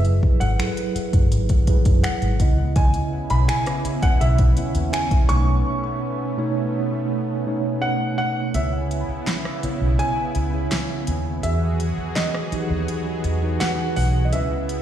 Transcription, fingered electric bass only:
0.00 0.19 F#1 loud
0.41 0.57 G#1 medium
0.95 muted fingered electric bass stroke soft
1.13 1.29 F#1 medium
1.31 1.63 G#1 loud
1.86 2.02 F#1 medium
2.22 2.38 G#1 medium
2.40 3.04 C#2 loud
3.31 3.47 B1 medium
3.85 muted fingered electric bass stroke soft
4.03 4.19 C#2 medium
4.21 4.53 B1 loud
4.75 4.91 D#2 medium
5.11 5.27 C#2 medium
5.29 5.61 B1 loud
8.55 9.02 C#2 loud
9.09 muted fingered electric bass stroke soft
9.63 muted fingered electric bass stroke soft
9.81 9.97 B1 medium
10.36 10.67 C#2 loud
11.08 11.40 D#2 medium
11.44 11.92 E2 medium
11.98 muted fingered electric bass stroke soft
12.52 muted fingered electric bass stroke soft
12.70 12.86 D#2 medium
13.25 13.56 E2 loud
13.97 14.33 B1 medium
14.33 14.81 C#2 loud

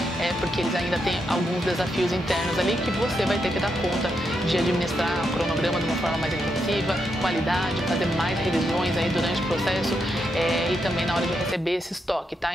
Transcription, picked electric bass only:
0.00 0.19 E2 loud
0.30 0.41 A1 loud
0.46 0.57 A1 medium
0.62 0.73 A1 medium
0.79 0.90 G1 loud
0.96 1.07 D2 loud
1.13 1.23 A1 medium
1.28 1.40 A1 medium
1.44 1.55 A1 medium
1.63 1.73 A1 loud
1.78 1.89 A1 medium
1.96 2.07 A1 medium
2.12 2.23 A1 loud
2.28 2.43 E1 medium
2.45 2.59 E1 medium
2.61 2.76 E1 medium
2.78 2.92 E1 medium
2.94 3.09 E1 loud
3.10 3.25 E1 medium
3.26 3.56 E1 medium
3.59 3.74 E1 loud
3.75 3.90 E1 medium
3.93 4.08 E1 medium
4.10 4.24 E1 loud
4.25 4.40 E1 loud
4.42 4.57 E1 medium
4.58 4.88 C2 loud
4.90 5.06 D2 loud
5.08 5.23 D2 medium
5.24 5.39 D2 loud
5.40 5.55 D2 medium
5.57 5.72 D2 loud
5.74 5.88 D2 medium
5.90 6.20 D2 loud
6.23 6.38 D2 loud
6.39 6.54 D2 medium
6.56 6.71 D2 loud
6.72 6.87 D2 medium
6.89 7.04 D2 loud
7.05 7.20 D2 medium
7.21 7.51 D2 medium
7.54 7.69 G1 loud
7.71 7.86 G1 medium
7.87 8.02 G1 medium
8.04 8.19 G1 medium
8.20 8.35 G1 medium
8.37 8.52 G1 medium
8.53 8.82 G1 medium
8.86 9.01 G1 loud
9.01 9.17 G1 medium
9.18 9.33 G1 medium
9.35 9.50 G1 loud
9.51 9.66 G1 loud
9.68 9.83 G1 medium
9.84 10.14 G#1 medium
10.17 10.32 A1 loud
10.33 10.48 A1 medium
10.50 10.65 A1 loud
10.66 10.81 A1 medium
10.83 10.98 A1 loud
10.99 11.14 A1 medium
11.16 11.45 A1 medium
11.49 11.52 A1 loud

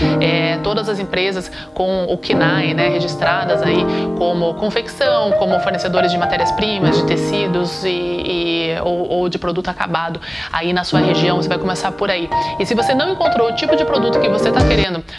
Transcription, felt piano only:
0.01 2.26 D#3 medium
0.01 2.28 C4 medium
0.07 2.29 D4 medium
0.07 2.31 A#4 medium
2.31 2.39 D3 soft
2.31 3.69 C4 soft
2.31 3.70 D4 soft
2.36 3.71 D#3 medium
2.36 2.80 C5 medium
2.78 3.22 F4 medium
2.78 3.21 D5 medium
3.23 3.48 F5 medium
3.50 3.79 G4 soft
3.50 3.93 D#5 soft
3.64 6.81 F3 medium
3.64 6.82 A3 medium
3.71 6.84 D#4 medium
3.71 3.79 F4 medium
3.80 6.89 G4 medium
5.05 5.29 D5 medium
5.31 5.49 D#5 medium
5.51 5.93 F5 medium
5.97 6.20 F5 medium
6.22 6.41 G5 medium
6.40 6.83 A5 medium
6.82 10.44 D#3 medium
6.82 10.46 A#3 medium
6.86 10.47 C4 medium
6.86 7.29 A#5 medium
6.91 10.49 G#4 medium
10.92 14.54 D#3 medium
10.92 13.64 A#3 medium
10.98 13.66 D4 medium
10.98 11.06 F#4 medium
11.08 13.71 G4 medium
12.31 12.74 A#5 medium
12.79 13.21 G5 medium
13.25 13.66 F5 medium
13.68 14.11 D#5 medium
13.95 14.14 A#3 soft
13.95 14.14 G4 medium
14.14 14.39 D4 medium
14.14 14.39 A#4 medium
14.14 14.57 D5 medium
14.40 14.84 A#3 soft
14.40 14.83 G4 medium
14.54 14.59 D3 soft
14.54 14.84 C4 medium
14.60 14.84 D3 medium
14.60 14.84 D#3 medium
14.60 14.84 A#4 medium

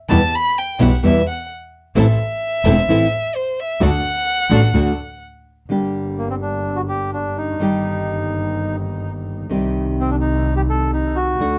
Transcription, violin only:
0.09 0.36 A5 loud
0.35 0.60 B5 loud
0.58 0.84 G5 medium
0.82 1.04 F#5 medium
1.05 1.26 E5 medium
1.29 1.49 F#5 medium
1.97 3.37 E5 loud
3.35 3.61 C5 medium
3.59 3.83 E5 medium
3.82 5.22 F#5 loud

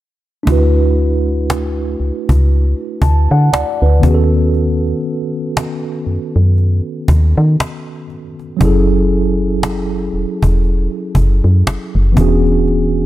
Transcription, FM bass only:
0.47 1.96 D2 loud
2.00 2.12 C#2 medium
2.29 2.74 C#2 medium
3.02 3.28 D2 medium
3.31 3.50 D3 loud
3.52 3.64 D2 soft
3.82 4.01 D2 medium
4.03 4.94 D#2 medium
6.07 6.18 F#2 soft
6.36 6.81 F#2 medium
7.08 7.34 D#2 loud
7.37 7.57 D#3 loud
8.61 10.09 F#1 loud
10.13 10.25 E1 medium
10.43 10.88 E1 medium
11.15 11.41 F#1 medium
11.44 11.63 F#2 loud
11.66 11.77 F#1 soft
11.95 12.14 F#1 loud
12.17 13.05 E1 loud

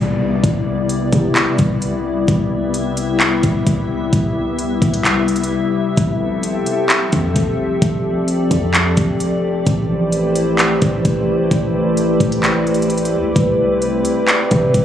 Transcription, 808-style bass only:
0.00 0.42 C2 loud
0.44 1.10 C2 loud
1.13 1.57 C3 loud
1.59 2.25 C2 loud
2.28 3.40 C2 loud
3.44 3.66 C2 loud
3.67 4.11 C2 loud
4.13 4.79 C2 loud
4.82 5.51 C2 loud
5.97 6.64 F1 loud
7.13 7.35 F2 loud
7.36 7.80 F1 loud
7.82 8.48 F1 loud
8.51 8.95 F2 loud
8.97 9.64 F1 loud
9.67 10.78 A1 loud
10.82 11.04 A1 loud
11.05 11.49 A1 loud
11.51 12.18 A1 loud
12.20 13.14 A1 loud
13.13 13.26 E2 loud
13.24 13.35 A1 medium
13.36 14.02 C2 loud
14.51 14.73 C3 loud
14.74 14.85 C2 loud

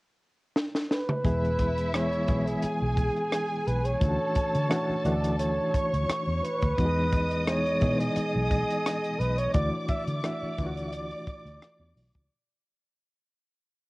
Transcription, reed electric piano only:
1.24 1.89 E3 medium
1.24 1.90 G#3 medium
1.24 1.90 B3 medium
1.24 1.90 E4 medium
1.24 1.90 G#4 medium
1.94 2.26 E3 medium
1.94 2.27 G#3 medium
1.94 2.27 B3 medium
1.94 2.27 E4 medium
1.94 2.27 G#4 medium
2.28 3.58 E3 medium
2.28 3.59 G#3 medium
2.28 3.59 B3 medium
2.28 3.59 E4 medium
2.28 3.59 G#4 medium
4.00 4.66 E3 medium
4.00 4.66 A3 medium
4.00 4.66 C#4 medium
4.00 4.67 D4 medium
4.00 4.09 F4 medium
4.08 4.70 F#4 medium
4.69 5.02 E3 medium
4.69 5.03 A3 medium
4.69 5.03 C#4 medium
4.69 5.03 D4 medium
4.69 5.03 F#4 medium
5.05 6.35 E3 medium
5.05 6.35 A3 medium
5.05 6.36 D4 medium
5.05 6.35 E4 medium
5.05 6.36 F#4 medium
6.77 7.43 E3 medium
6.77 7.43 G#3 medium
6.77 7.43 B3 medium
6.77 7.43 D#4 medium
6.77 6.85 F#4 medium
6.85 7.47 G#4 medium
7.46 7.79 E3 medium
7.46 7.80 G#3 medium
7.46 7.80 B3 medium
7.46 7.80 D#4 medium
7.46 7.80 G#4 medium
7.81 9.12 E3 medium
7.81 9.12 G#3 medium
7.81 9.12 B3 medium
7.81 9.12 D#4 medium
7.81 9.12 G#4 medium
9.54 10.20 E3 medium
9.54 10.20 A3 medium
9.54 10.20 D4 medium
9.54 10.20 E4 medium
9.54 10.20 F#4 medium
10.23 10.56 E3 medium
10.23 10.56 A3 medium
10.23 10.57 D4 medium
10.23 10.56 E4 medium
10.23 10.57 F#4 medium
10.58 11.88 E3 medium
10.58 11.88 A3 medium
10.58 11.89 D4 medium
10.58 11.88 E4 medium
10.58 10.66 F4 medium
10.66 11.92 F#4 medium

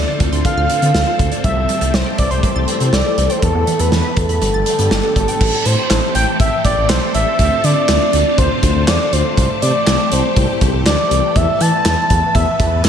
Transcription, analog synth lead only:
0.00 0.20 D5 medium
0.45 1.15 F5 loud
1.44 1.95 E5 loud
1.94 2.18 C5 loud
2.19 2.30 D5 loud
2.31 2.42 C5 medium
2.43 2.94 C5 loud
2.93 3.32 D5 loud
3.30 3.42 C5 medium
3.43 3.81 A4 medium
3.80 3.91 B4 medium
3.92 4.18 B4 medium
4.17 5.15 A4 medium
5.16 5.67 A4 loud
5.65 6.14 C5 loud
6.15 6.26 G5 loud
6.40 6.63 E5 loud
6.65 6.88 D5 loud
6.90 7.13 C5 loud
7.15 7.38 E5 loud
7.39 7.66 E5 loud
7.64 8.38 D5 loud
8.38 8.61 C5 medium
8.63 8.89 C5 medium
8.88 9.14 D5 loud
9.13 9.61 C5 loud
9.62 10.13 D5 loud
10.12 10.61 C5 medium
10.86 11.37 D5 medium
11.36 11.62 E5 loud
11.61 12.35 A5 loud
12.35 12.81 E5 medium

